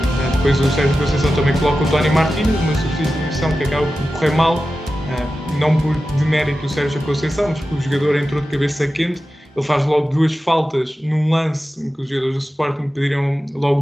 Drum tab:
CC |x-x-x-x---------|x---------------|----------------|----------------|
RD |----------------|--x-x-x-x-x-x-x-|x-x-x-x-x-x-x-x-|x-x-x-x-x-x-x-x-|
SD |----o---o-o-oooo|----o-------o---|----o-------o---|----o-------o---|
BD |o-o---ooo-------|o-o----oo-------|o-o---ooo-------|o-o----oo-------|

CC |----------------|
RD |x-x-x-x-x-x-x---|
SD |----o-------o-oo|
BD |o-o---ooo-------|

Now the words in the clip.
Uh, depois o Sérgio Conceição também coloca o Tony Martínez, uma substituição que acaba por correr mal, uh, não por demérito do Sérgio Conceição, mas porque o jogador entrou de cabeça quente. Ele faz logo duas faltas num lance em que os jogadores do Sporting pediram logo